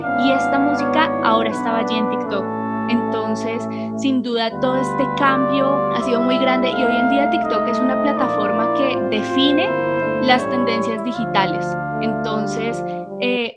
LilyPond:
<<
  \new Staff \with { instrumentName = "Trumpet" } { \time 3/4 \key a \phrygian \tempo 4 = 81 eis''4 cis''4 b'4 | a'2 r4 | b'4 d''4 e''4 | f''4 ees''4 d''4 |
c''2 cis''8. e'16 | f'2~ f'8 r8 | }
  \new Staff \with { instrumentName = "Flugelhorn" } { \time 3/4 \key a \phrygian d'2 d'4 | cis'2~ cis'8 r8 | f'4 f'4 e'4 | ees'4 ees'4 f'4 |
f'4 e'4 e'8 r8 | d'2~ d'8 r8 | }
  \new Staff \with { instrumentName = "Trombone" } { \time 3/4 \key a \phrygian cis'4 b8 e'8 d'4 | cis'2~ cis'8 r8 | b4 a8 b8 c'8 bes8 | c'8 d'8 ees'8 c'8 d'8 e'8 |
f'8 f'8 e'8 d'8 cis'8 r8 | d'2~ d'8 r8 | }
  \new Staff \with { instrumentName = "French horn" } { \time 3/4 \key a \phrygian b2 b4 | a2~ a8 r8 | g4 g4 g4 | a4 a4 bes4 |
c'4 bes8 a8 g8 r8 | f4 a8 g8 f8 g8 | }
  \new Staff \with { instrumentName = "Tuba" } { \clef bass \time 3/4 \key a \phrygian gis,,2 b,,4 | a,,2~ a,,8 r8 | d,2 c,4~ | c,2 bes,,4 |
a,,4 g,,4 a,,8 r8 | d,2~ d,8 r8 | }
>>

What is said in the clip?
Y esta música ahora estaba allí en TikTok. Entonces, sin duda, todo este cambio ha sido muy grande y hoy en día TikTok es una plataforma que define las tendencias digitales. Entonces, eh,